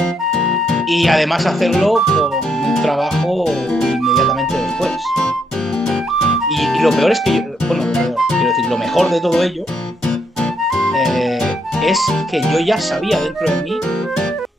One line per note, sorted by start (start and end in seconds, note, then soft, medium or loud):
0.00 0.16 F5 medium
0.19 1.19 A#5 medium
0.33 0.54 A#2 medium
0.33 0.54 D3 medium
0.33 0.54 F3 medium
0.33 0.54 A#3 medium
0.33 0.54 D4 medium
0.33 0.54 G4 medium
0.68 0.79 A#2 medium
0.68 0.79 D3 medium
0.68 0.79 F3 medium
0.68 0.79 A#3 medium
0.68 0.79 D4 medium
0.68 0.79 G4 medium
1.03 1.13 A#2 medium
1.03 1.13 D3 medium
1.03 1.14 F3 medium
1.03 1.14 A#3 medium
1.03 1.14 D4 medium
1.03 1.14 G4 medium
1.38 1.57 G2 medium
1.38 1.58 D3 medium
1.38 1.58 F3 medium
1.38 1.58 A#3 medium
1.38 1.58 D4 medium
1.38 1.57 G4 medium
1.58 1.72 F3 soft
1.58 1.72 A#3 soft
1.58 1.71 D4 medium
1.58 1.71 G4 medium
1.72 1.83 G2 medium
1.72 1.83 D3 medium
1.72 1.83 F3 medium
1.72 1.83 A#3 medium
1.72 1.84 D4 medium
1.72 1.84 G4 loud
1.72 1.80 G5 medium
1.95 2.26 D6 loud
2.07 2.17 G2 medium
2.07 2.18 D3 medium
2.07 2.18 F3 medium
2.07 2.18 A#3 medium
2.07 2.18 D4 medium
2.07 2.18 G4 medium
2.31 2.42 A#5 medium
2.41 2.61 D#3 medium
2.41 2.62 G3 medium
2.41 2.62 A#3 medium
2.41 2.62 D4 medium
2.41 2.61 G4 medium
2.41 2.94 A5 loud
2.63 2.75 A#3 soft
2.63 2.75 D4 medium
2.63 2.75 G4 medium
2.76 2.86 D#3 medium
2.76 2.87 G3 medium
2.76 2.87 A#3 medium
2.76 2.87 D4 medium
2.76 2.87 G4 medium
2.98 3.30 G5 medium
3.11 3.21 D#3 medium
3.11 3.21 G3 medium
3.11 3.22 A#3 medium
3.11 3.22 D4 medium
3.11 3.22 G4 loud
3.46 3.65 C3 medium
3.46 3.66 G3 medium
3.46 3.65 A#3 medium
3.46 3.66 E4 medium
3.46 3.66 G4 medium
3.67 3.80 A#3 soft
3.67 3.80 E4 medium
3.67 3.79 G4 medium
3.81 3.91 C3 medium
3.81 3.91 G3 medium
3.81 3.91 A#3 medium
3.81 3.91 E4 medium
3.81 3.92 G4 medium
3.81 3.99 G5 medium
4.01 4.33 D6 loud
4.16 4.26 C3 medium
4.16 4.26 G3 medium
4.16 4.26 A#3 medium
4.16 4.26 E4 medium
4.16 4.26 G4 medium
4.36 4.48 A#5 medium
4.49 4.69 F3 medium
4.49 4.69 C4 medium
4.49 4.69 D#4 medium
4.49 4.68 A4 medium
4.49 5.06 A5 medium
4.69 4.81 C4 soft
4.69 4.82 D#4 medium
4.69 4.82 A4 medium
4.82 4.93 F3 medium
4.82 4.94 C4 medium
4.82 4.94 D#4 medium
4.82 4.94 A4 medium
5.05 5.39 C6 medium
5.16 5.28 F3 medium
5.16 5.28 C4 medium
5.16 5.28 D#4 medium
5.16 5.29 A4 medium
5.51 5.72 G2 medium
5.51 5.72 D3 medium
5.51 5.72 F3 medium
5.51 5.72 A#3 medium
5.51 5.72 D4 medium
5.51 5.71 G4 medium
5.72 5.85 F3 soft
5.72 5.86 A#3 soft
5.72 5.86 D4 medium
5.72 5.86 G4 medium
5.86 5.97 G2 medium
5.86 5.97 D3 medium
5.86 5.98 F3 medium
5.86 5.98 A#3 medium
5.86 5.98 D4 medium
5.86 5.98 G4 medium
5.86 6.09 G5 medium
6.08 6.40 D6 loud
6.21 6.32 G2 medium
6.21 6.32 D3 medium
6.21 6.32 F3 medium
6.21 6.32 A#3 medium
6.21 6.33 D4 medium
6.21 6.33 G4 medium
6.40 6.55 A#5 medium
6.53 6.76 C3 medium
6.53 6.76 G3 medium
6.53 6.76 A#3 medium
6.53 6.76 D#4 medium
6.53 7.08 A5 loud
6.58 6.76 G4 medium
6.77 6.90 A#3 soft
6.77 6.91 D#4 medium
6.77 6.90 G4 medium
6.91 7.02 C3 medium
6.91 7.02 G3 medium
6.91 7.02 A#3 medium
6.91 7.02 D#4 loud
6.91 7.02 G4 medium
7.09 7.42 G5 medium
7.26 7.36 C3 medium
7.26 7.36 G3 medium
7.26 7.36 A#3 medium
7.26 7.37 D#4 medium
7.26 7.37 G4 medium
7.60 7.80 A#2 medium
7.60 7.80 D3 medium
7.60 7.80 F3 medium
7.60 7.80 A#3 medium
7.60 7.80 D4 medium
7.60 7.79 A4 medium
7.80 7.94 F3 soft
7.80 7.93 A#3 soft
7.80 7.94 D4 medium
7.80 7.93 A4 medium
7.94 8.05 A#2 medium
7.94 8.05 D3 medium
7.94 8.05 F3 medium
7.94 8.05 A#3 medium
7.94 8.06 D4 medium
7.94 8.06 A4 medium
7.94 8.01 F5 medium
8.16 8.28 C6 loud
8.29 8.40 A#2 medium
8.29 8.40 D3 medium
8.29 8.40 F3 medium
8.29 8.40 A#3 medium
8.29 8.40 D4 loud
8.29 8.41 A4 loud
8.29 8.68 A#5 loud
8.63 8.83 F3 medium
8.63 8.83 C4 medium
8.63 8.84 D#4 medium
8.63 8.83 A4 medium
8.63 9.34 A5 medium
8.84 8.97 C4 soft
8.84 8.98 D#4 medium
8.84 8.97 A4 medium
8.98 9.09 F3 medium
8.98 9.09 C4 medium
8.98 9.09 D#4 loud
8.98 9.09 A4 medium
9.32 9.43 F3 medium
9.32 9.43 C4 medium
9.32 9.44 D#4 loud
9.32 9.44 A4 medium
9.67 9.88 A#2 medium
9.67 9.88 D3 medium
9.67 9.88 F3 medium
9.67 9.88 A#3 medium
9.67 9.88 D4 medium
9.67 9.89 A4 medium
10.02 10.13 A#2 medium
10.02 10.13 D3 medium
10.02 10.13 F3 medium
10.02 10.14 A#3 medium
10.02 10.13 D4 loud
10.02 10.14 A4 medium
10.36 10.47 A#2 medium
10.36 10.47 D3 medium
10.36 10.48 F3 medium
10.36 10.48 A#3 medium
10.36 10.48 D4 loud
10.36 10.48 A4 loud
10.36 10.56 A5 medium
10.57 10.72 A#5 medium
10.70 10.92 G2 medium
10.70 10.92 D3 medium
10.70 10.92 F3 medium
10.70 10.92 A#3 medium
10.70 10.92 D4 medium
10.70 10.93 G4 medium
10.70 10.91 C6 loud
10.92 11.08 A#5 loud
11.05 11.16 G2 medium
11.05 11.16 D3 medium
11.05 11.16 F3 medium
11.05 11.16 A#3 medium
11.05 11.17 D4 medium
11.05 11.17 G4 medium
11.05 11.28 A5 medium
11.27 11.43 F#5 medium
11.40 11.51 G2 medium
11.40 11.51 D3 medium
11.40 11.51 F3 medium
11.40 11.51 A#3 medium
11.40 11.51 D4 medium
11.40 11.52 G4 medium
11.40 11.61 G5 medium
11.63 11.78 A5 medium
11.72 11.94 D#3 medium
11.72 11.94 G3 medium
11.72 11.95 A#3 medium
11.72 11.95 D4 medium
11.72 11.95 G4 medium
11.76 11.97 A#5 medium
11.96 12.11 C6 loud
12.07 12.19 D#3 medium
12.07 12.19 G3 medium
12.07 12.20 A#3 loud
12.07 12.20 D4 medium
12.07 12.20 G4 medium
12.07 12.30 A5 medium
12.31 12.46 F#5 medium
12.42 12.54 D#3 medium
12.42 12.54 G3 medium
12.42 12.54 A#3 medium
12.42 12.54 D4 medium
12.42 12.55 G4 medium
12.42 12.65 G5 medium
12.66 12.82 F5 medium
12.76 12.98 F3 medium
12.76 12.98 C4 medium
12.76 12.98 D#4 medium
12.76 12.99 A4 medium
12.80 13.00 D#5 medium
13.00 13.15 G4 medium
13.11 13.23 F3 medium
13.11 13.23 C4 medium
13.11 13.23 D#4 medium
13.11 13.23 A4 loud
13.11 13.33 C5 medium
13.34 13.49 D#5 medium
13.46 13.58 F3 medium
13.46 13.58 C4 medium
13.46 13.58 D#4 medium
13.46 13.58 A4 medium
13.46 13.67 D5 medium
13.68 13.84 A4 medium
13.82 14.02 G2 medium
13.82 14.03 D3 medium
13.82 14.03 F3 medium
13.82 14.03 A#3 medium
13.82 14.03 D4 medium
13.82 14.03 G4 medium
13.82 14.04 A#4 medium
14.02 14.18 C5 medium
14.16 14.27 G2 medium
14.16 14.27 D3 medium
14.16 14.28 F3 medium
14.16 14.28 A#3 medium
14.16 14.28 D4 loud
14.16 14.28 G4 medium
14.16 14.40 D5 medium
14.38 14.45 B4 medium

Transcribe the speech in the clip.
Y además hacerlo con un trabajo inmediatamente después. Y, lo peor es que yo, bueno, lo peor, quiero decir, lo mejor de todo ello eh, es que yo ya sabía dentro de mí